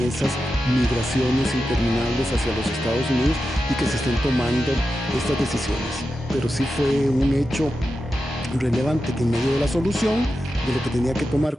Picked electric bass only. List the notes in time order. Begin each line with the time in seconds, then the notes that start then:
Already playing: D#1
0.23 F#1
0.54 C#2
0.84 D#1
1.44 C#2
1.74 F#1
2.35 D#1
2.65 D#2
3.26 D#1
3.56 C#2
4.16 D#2
4.78 A#1
5.09 D#1
5.68 D#1
6.00 D#1
6.31 C#2
6.60 D#1
6.90 D#1
7.21 C#2
7.51 D#1
7.82 D#1
8.12 D#1
8.42 D#1
8.72 D#1
9.03 D#1
9.34 D#1
9.94 F#1
10.54 D#1
10.85 D#1
11.15 C#2